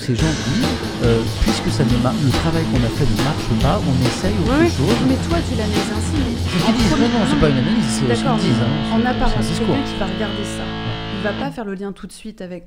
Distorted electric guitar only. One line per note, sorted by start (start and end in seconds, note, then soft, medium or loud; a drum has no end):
0.20 0.29 A2 loud
0.31 0.40 A2 medium
0.41 0.50 A2 medium
0.51 0.61 A2 medium
0.62 0.72 E3 medium
0.72 muted distorted electric guitar stroke medium
0.83 0.93 A2 medium
0.94 1.02 A2 medium
1.03 1.14 A2 loud
1.15 muted distorted electric guitar stroke medium
1.26 1.35 A2 medium
1.36 1.47 A2 medium
1.46 1.57 G2 loud
1.68 1.78 A2 medium
1.79 1.88 A2 medium
1.89 1.97 A2 loud
1.99 2.09 A2 medium
2.10 2.20 A2 medium
2.21 2.31 A2 medium
2.31 2.42 E3 loud
2.43 muted distorted electric guitar stroke medium
2.54 2.63 A2 medium
2.64 2.74 A2 medium
2.75 2.85 A2 loud
2.86 muted distorted electric guitar stroke medium
2.96 3.04 A2 medium
3.06 3.17 A2 medium
3.17 3.27 G2 loud
3.39 3.49 A2 medium
3.50 3.60 A2 medium
3.61 3.70 F2 loud
3.72 3.80 F2 medium
3.82 3.92 F2 medium
3.93 4.03 F2 medium
4.04 4.13 C3 loud
4.16 muted distorted electric guitar stroke medium
4.26 4.35 F2 medium
4.36 4.45 F2 medium
4.46 4.56 F2 loud
4.58 muted distorted electric guitar stroke medium
4.67 4.77 F2 medium
4.78 4.88 F2 medium
4.88 4.98 D3 loud
5.08 5.18 F2 medium
5.19 5.29 F2 medium
5.30 5.40 F2 loud
5.41 5.52 F2 medium
5.53 5.60 F2 medium
5.61 5.72 F2 medium
5.72 5.82 C3 loud
5.83 muted distorted electric guitar stroke medium
5.93 6.02 F2 medium
6.03 6.13 F2 medium
6.14 6.23 F2 loud
6.24 muted distorted electric guitar stroke medium
6.35 6.47 F2 medium
6.46 6.74 B2 loud
6.75 11.36 A2 loud
6.75 11.39 E3 loud
6.79 11.41 A3 loud